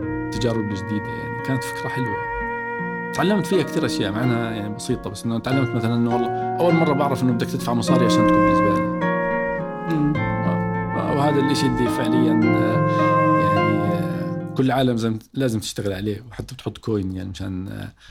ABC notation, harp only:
X:1
M:4/4
L:1/16
Q:1/4=52
K:Bbm
V:1 name="Harp"
z8 z2 [Ee]2 [Ff]4 | [Ff]2 [Gg]2 [Ff]4 [Ee]4 [Dd]4 | [Cc]6 [Ee]2 [Ff]2 [Ee]2 [Ff]4 |]
V:2 name="Harp"
B,, B, D B D B D B, F, B, D B D B D B, | B,, B, D B, F, B, F, D F, B, D B, F, B, F, D | =A,, F, C E C F, C F, A,, E, C E C F, C F, |]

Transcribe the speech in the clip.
التجارب الجديدة يعني. كانت فكرة حلوة. تعلمت فيها كثير أشياء مع أنها يعني بسيطة بس إنه تعلمت مثلا إنه والله أول مرة بعرف إنه بدك تدفع مصاري عشان تكب ما- وهذا الإشي اللي فعليا آه، يعني آه، كل عالم لازم تشتغل عليه وحتى بتحط coin يعني مشان